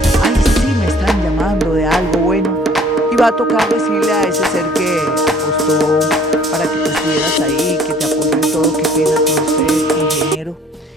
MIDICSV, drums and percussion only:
0, 0, Header, 1, 2, 480
1, 0, Start_track
1, 0, Tempo, 419580
1, 762, Time_signature, 4, 2, 24, 8
1, 11847, End_track
2, 0, Start_track
2, 0, Title_t, "Drums"
2, 42, Note_on_c, 9, 46, 101
2, 42, Note_on_c, 9, 51, 84
2, 156, Note_off_c, 9, 46, 0
2, 156, Note_off_c, 9, 51, 0
2, 160, Note_on_c, 9, 69, 84
2, 162, Note_on_c, 9, 42, 58
2, 162, Note_on_c, 9, 60, 80
2, 275, Note_off_c, 9, 69, 0
2, 276, Note_off_c, 9, 42, 0
2, 276, Note_off_c, 9, 60, 0
2, 281, Note_on_c, 9, 69, 65
2, 282, Note_on_c, 9, 39, 126
2, 282, Note_on_c, 9, 42, 56
2, 393, Note_off_c, 9, 69, 0
2, 393, Note_on_c, 9, 69, 38
2, 396, Note_off_c, 9, 39, 0
2, 396, Note_off_c, 9, 42, 0
2, 402, Note_on_c, 9, 42, 29
2, 507, Note_off_c, 9, 69, 0
2, 517, Note_off_c, 9, 42, 0
2, 522, Note_on_c, 9, 38, 59
2, 522, Note_on_c, 9, 46, 103
2, 522, Note_on_c, 9, 51, 80
2, 522, Note_on_c, 9, 60, 40
2, 637, Note_off_c, 9, 38, 0
2, 637, Note_off_c, 9, 46, 0
2, 637, Note_off_c, 9, 51, 0
2, 637, Note_off_c, 9, 60, 0
2, 642, Note_on_c, 9, 38, 80
2, 642, Note_on_c, 9, 42, 56
2, 648, Note_on_c, 9, 69, 78
2, 757, Note_off_c, 9, 38, 0
2, 757, Note_off_c, 9, 42, 0
2, 762, Note_off_c, 9, 69, 0
2, 1002, Note_on_c, 9, 60, 38
2, 1116, Note_off_c, 9, 60, 0
2, 1242, Note_on_c, 9, 39, 120
2, 1242, Note_on_c, 9, 60, 75
2, 1357, Note_off_c, 9, 39, 0
2, 1357, Note_off_c, 9, 60, 0
2, 1602, Note_on_c, 9, 60, 37
2, 1717, Note_off_c, 9, 60, 0
2, 1842, Note_on_c, 9, 60, 74
2, 1956, Note_off_c, 9, 60, 0
2, 2202, Note_on_c, 9, 39, 125
2, 2202, Note_on_c, 9, 60, 38
2, 2317, Note_off_c, 9, 39, 0
2, 2317, Note_off_c, 9, 60, 0
2, 2442, Note_on_c, 9, 60, 72
2, 2556, Note_off_c, 9, 60, 0
2, 2802, Note_on_c, 9, 60, 37
2, 2917, Note_off_c, 9, 60, 0
2, 3042, Note_on_c, 9, 60, 67
2, 3156, Note_off_c, 9, 60, 0
2, 3162, Note_on_c, 9, 39, 118
2, 3276, Note_off_c, 9, 39, 0
2, 3402, Note_on_c, 9, 60, 36
2, 3516, Note_off_c, 9, 60, 0
2, 3642, Note_on_c, 9, 60, 75
2, 3756, Note_off_c, 9, 60, 0
2, 4002, Note_on_c, 9, 60, 38
2, 4116, Note_off_c, 9, 60, 0
2, 4122, Note_on_c, 9, 39, 127
2, 4236, Note_off_c, 9, 39, 0
2, 4242, Note_on_c, 9, 60, 78
2, 4356, Note_off_c, 9, 60, 0
2, 4602, Note_on_c, 9, 60, 38
2, 4612, Note_on_c, 9, 69, 62
2, 4716, Note_off_c, 9, 60, 0
2, 4725, Note_off_c, 9, 69, 0
2, 4725, Note_on_c, 9, 69, 41
2, 4839, Note_off_c, 9, 69, 0
2, 4842, Note_on_c, 9, 60, 84
2, 4956, Note_off_c, 9, 60, 0
2, 4966, Note_on_c, 9, 69, 83
2, 5080, Note_off_c, 9, 69, 0
2, 5082, Note_on_c, 9, 39, 118
2, 5084, Note_on_c, 9, 69, 66
2, 5194, Note_off_c, 9, 69, 0
2, 5194, Note_on_c, 9, 69, 36
2, 5197, Note_off_c, 9, 39, 0
2, 5202, Note_on_c, 9, 60, 40
2, 5309, Note_off_c, 9, 69, 0
2, 5316, Note_off_c, 9, 60, 0
2, 5442, Note_on_c, 9, 60, 74
2, 5444, Note_on_c, 9, 69, 82
2, 5556, Note_off_c, 9, 60, 0
2, 5559, Note_off_c, 9, 69, 0
2, 5563, Note_on_c, 9, 69, 68
2, 5677, Note_off_c, 9, 69, 0
2, 5688, Note_on_c, 9, 69, 39
2, 5802, Note_off_c, 9, 69, 0
2, 5802, Note_on_c, 9, 60, 37
2, 5916, Note_off_c, 9, 60, 0
2, 5916, Note_on_c, 9, 69, 75
2, 6030, Note_off_c, 9, 69, 0
2, 6033, Note_on_c, 9, 69, 70
2, 6042, Note_on_c, 9, 39, 117
2, 6042, Note_on_c, 9, 60, 82
2, 6148, Note_off_c, 9, 69, 0
2, 6156, Note_off_c, 9, 39, 0
2, 6156, Note_off_c, 9, 60, 0
2, 6168, Note_on_c, 9, 69, 43
2, 6283, Note_off_c, 9, 69, 0
2, 6394, Note_on_c, 9, 69, 79
2, 6402, Note_on_c, 9, 60, 37
2, 6508, Note_off_c, 9, 69, 0
2, 6514, Note_on_c, 9, 69, 72
2, 6516, Note_off_c, 9, 60, 0
2, 6628, Note_off_c, 9, 69, 0
2, 6642, Note_on_c, 9, 60, 81
2, 6642, Note_on_c, 9, 69, 41
2, 6756, Note_off_c, 9, 60, 0
2, 6756, Note_off_c, 9, 69, 0
2, 6876, Note_on_c, 9, 69, 80
2, 6991, Note_off_c, 9, 69, 0
2, 6999, Note_on_c, 9, 69, 66
2, 7002, Note_on_c, 9, 39, 116
2, 7002, Note_on_c, 9, 60, 40
2, 7114, Note_off_c, 9, 69, 0
2, 7116, Note_off_c, 9, 39, 0
2, 7116, Note_off_c, 9, 60, 0
2, 7127, Note_on_c, 9, 69, 38
2, 7242, Note_off_c, 9, 69, 0
2, 7242, Note_on_c, 9, 60, 78
2, 7356, Note_off_c, 9, 60, 0
2, 7366, Note_on_c, 9, 69, 82
2, 7477, Note_off_c, 9, 69, 0
2, 7477, Note_on_c, 9, 69, 66
2, 7591, Note_off_c, 9, 69, 0
2, 7596, Note_on_c, 9, 69, 41
2, 7602, Note_on_c, 9, 60, 42
2, 7711, Note_off_c, 9, 69, 0
2, 7717, Note_off_c, 9, 60, 0
2, 7842, Note_on_c, 9, 60, 78
2, 7844, Note_on_c, 9, 69, 76
2, 7957, Note_off_c, 9, 60, 0
2, 7958, Note_off_c, 9, 69, 0
2, 7960, Note_on_c, 9, 69, 67
2, 7962, Note_on_c, 9, 39, 118
2, 8075, Note_off_c, 9, 69, 0
2, 8077, Note_off_c, 9, 39, 0
2, 8085, Note_on_c, 9, 69, 39
2, 8199, Note_off_c, 9, 69, 0
2, 8202, Note_on_c, 9, 60, 39
2, 8316, Note_off_c, 9, 60, 0
2, 8319, Note_on_c, 9, 69, 75
2, 8434, Note_off_c, 9, 69, 0
2, 8442, Note_on_c, 9, 42, 56
2, 8452, Note_on_c, 9, 69, 46
2, 8557, Note_off_c, 9, 42, 0
2, 8562, Note_on_c, 9, 42, 28
2, 8565, Note_off_c, 9, 69, 0
2, 8565, Note_on_c, 9, 69, 36
2, 8677, Note_off_c, 9, 42, 0
2, 8679, Note_off_c, 9, 69, 0
2, 8679, Note_on_c, 9, 69, 85
2, 8682, Note_on_c, 9, 46, 105
2, 8682, Note_on_c, 9, 60, 40
2, 8793, Note_off_c, 9, 69, 0
2, 8796, Note_off_c, 9, 46, 0
2, 8796, Note_off_c, 9, 60, 0
2, 8802, Note_on_c, 9, 42, 52
2, 8804, Note_on_c, 9, 69, 39
2, 8917, Note_off_c, 9, 42, 0
2, 8918, Note_off_c, 9, 69, 0
2, 8922, Note_on_c, 9, 42, 56
2, 8922, Note_on_c, 9, 60, 75
2, 8923, Note_on_c, 9, 69, 52
2, 9037, Note_off_c, 9, 42, 0
2, 9037, Note_off_c, 9, 60, 0
2, 9037, Note_off_c, 9, 69, 0
2, 9043, Note_on_c, 9, 42, 27
2, 9157, Note_off_c, 9, 42, 0
2, 9159, Note_on_c, 9, 69, 94
2, 9162, Note_on_c, 9, 46, 107
2, 9273, Note_off_c, 9, 69, 0
2, 9277, Note_off_c, 9, 46, 0
2, 9283, Note_on_c, 9, 42, 55
2, 9283, Note_on_c, 9, 60, 36
2, 9284, Note_on_c, 9, 69, 35
2, 9397, Note_off_c, 9, 42, 0
2, 9397, Note_off_c, 9, 60, 0
2, 9398, Note_off_c, 9, 69, 0
2, 9398, Note_on_c, 9, 69, 53
2, 9402, Note_on_c, 9, 42, 57
2, 9513, Note_off_c, 9, 69, 0
2, 9517, Note_off_c, 9, 42, 0
2, 9522, Note_on_c, 9, 42, 27
2, 9522, Note_on_c, 9, 60, 79
2, 9637, Note_off_c, 9, 42, 0
2, 9637, Note_off_c, 9, 60, 0
2, 9640, Note_on_c, 9, 69, 93
2, 9642, Note_on_c, 9, 46, 108
2, 9755, Note_off_c, 9, 69, 0
2, 9756, Note_off_c, 9, 46, 0
2, 9760, Note_on_c, 9, 69, 38
2, 9762, Note_on_c, 9, 42, 56
2, 9875, Note_off_c, 9, 69, 0
2, 9876, Note_off_c, 9, 42, 0
2, 9880, Note_on_c, 9, 69, 51
2, 9882, Note_on_c, 9, 42, 55
2, 9882, Note_on_c, 9, 60, 37
2, 9994, Note_off_c, 9, 69, 0
2, 9996, Note_off_c, 9, 42, 0
2, 9996, Note_off_c, 9, 60, 0
2, 10002, Note_on_c, 9, 42, 28
2, 10003, Note_on_c, 9, 69, 34
2, 10115, Note_off_c, 9, 69, 0
2, 10115, Note_on_c, 9, 69, 88
2, 10117, Note_off_c, 9, 42, 0
2, 10122, Note_on_c, 9, 46, 99
2, 10122, Note_on_c, 9, 60, 76
2, 10229, Note_off_c, 9, 69, 0
2, 10236, Note_off_c, 9, 46, 0
2, 10236, Note_off_c, 9, 60, 0
2, 10242, Note_on_c, 9, 42, 56
2, 10244, Note_on_c, 9, 69, 35
2, 10356, Note_off_c, 9, 42, 0
2, 10359, Note_off_c, 9, 69, 0
2, 10362, Note_on_c, 9, 42, 53
2, 10371, Note_on_c, 9, 69, 60
2, 10476, Note_off_c, 9, 42, 0
2, 10479, Note_off_c, 9, 69, 0
2, 10479, Note_on_c, 9, 69, 38
2, 10482, Note_on_c, 9, 42, 28
2, 10482, Note_on_c, 9, 60, 37
2, 10594, Note_off_c, 9, 69, 0
2, 10596, Note_off_c, 9, 42, 0
2, 10596, Note_off_c, 9, 60, 0
2, 10599, Note_on_c, 9, 69, 95
2, 10602, Note_on_c, 9, 46, 108
2, 10714, Note_off_c, 9, 69, 0
2, 10716, Note_off_c, 9, 46, 0
2, 10719, Note_on_c, 9, 69, 35
2, 10721, Note_on_c, 9, 42, 52
2, 10721, Note_on_c, 9, 60, 73
2, 10834, Note_off_c, 9, 69, 0
2, 10836, Note_off_c, 9, 42, 0
2, 10836, Note_off_c, 9, 60, 0
2, 10842, Note_on_c, 9, 42, 54
2, 10849, Note_on_c, 9, 69, 51
2, 10956, Note_off_c, 9, 42, 0
2, 10962, Note_on_c, 9, 42, 27
2, 10964, Note_off_c, 9, 69, 0
2, 11076, Note_off_c, 9, 42, 0
2, 11081, Note_on_c, 9, 69, 85
2, 11082, Note_on_c, 9, 46, 108
2, 11082, Note_on_c, 9, 60, 37
2, 11195, Note_off_c, 9, 69, 0
2, 11196, Note_off_c, 9, 46, 0
2, 11196, Note_off_c, 9, 60, 0
2, 11202, Note_on_c, 9, 42, 56
2, 11202, Note_on_c, 9, 69, 40
2, 11316, Note_off_c, 9, 42, 0
2, 11316, Note_off_c, 9, 69, 0
2, 11322, Note_on_c, 9, 42, 54
2, 11322, Note_on_c, 9, 60, 76
2, 11322, Note_on_c, 9, 69, 48
2, 11436, Note_off_c, 9, 42, 0
2, 11436, Note_off_c, 9, 60, 0
2, 11436, Note_off_c, 9, 69, 0
2, 11442, Note_on_c, 9, 42, 26
2, 11556, Note_off_c, 9, 42, 0
2, 11556, Note_on_c, 9, 69, 99
2, 11562, Note_on_c, 9, 46, 110
2, 11671, Note_off_c, 9, 69, 0
2, 11676, Note_off_c, 9, 46, 0
2, 11682, Note_on_c, 9, 42, 56
2, 11682, Note_on_c, 9, 60, 38
2, 11687, Note_on_c, 9, 69, 42
2, 11797, Note_off_c, 9, 42, 0
2, 11797, Note_off_c, 9, 60, 0
2, 11801, Note_off_c, 9, 69, 0
2, 11802, Note_on_c, 9, 42, 54
2, 11805, Note_on_c, 9, 69, 52
2, 11847, Note_off_c, 9, 42, 0
2, 11847, Note_off_c, 9, 69, 0
2, 11847, End_track
0, 0, End_of_file